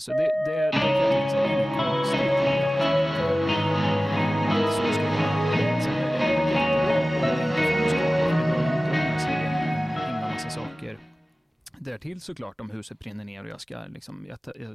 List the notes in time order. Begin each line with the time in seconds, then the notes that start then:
0.09 D#5
0.73 C#2 C#3 G#3 D#4 C#6
0.77 C#4 G#4 C#5 G#5
0.81 E4
1.10 C#2 C#4
1.44 C#2 D#4 F#4
1.79 C#3 E4 B4
2.11 C#2 C#3 G#3 C#4 D#4
2.15 E4 C#5
2.47 C#2 C#4
2.79 D#2 C#3 G#3 C#4 E4
2.85 E4
3.15 F#1 B4
3.47 G#1 G#2 D#3 G#3 B3 D#4 D#5 G#5
3.52 D#4
3.83 G#1 C#4
4.17 G#1 D#4 G#4
4.40 C#5
4.50 G#2 B3 D#4 E4 A#4
4.55 G#3 D#5
4.84 G#1 G#2 D#3 G#3 B3 D#4
4.89 G#4
5.19 G#1 C#4
5.51 A#1 D#3 G#3 C#4 D#4
5.55 B3 D#4 D#5
5.86 C#2
6.19 D#2 D#3 F#3 A#3 D#4 F#4 F#5 A#5
6.24 D#4 C#5
6.55 D#2 C#4
6.89 D#2 D#4
7.23 D#3 F#3 E5
7.27 B4
7.54 D#2 D#3 F#3 D#4
7.60 A#3 A#4
7.90 D#2 C#4
7.96 C#5
8.25 E2 D#3 D#5
8.59 C#2
8.63 E5
8.93 D#2 D#3 F#3 A#3 D#4 G#5
8.97 F#5
9.27 D#2 C#4
9.61 D#2 D#4
9.96 D#3 A#3 E5
10.00 F#3
10.29 D#2 D#3 F#3 A#3 D#4
10.34 D#4
10.64 D#2 C#4
10.97 E2 D#3 F#3 A#3 D#4
11.03 D#4
11.33 C#2 F#4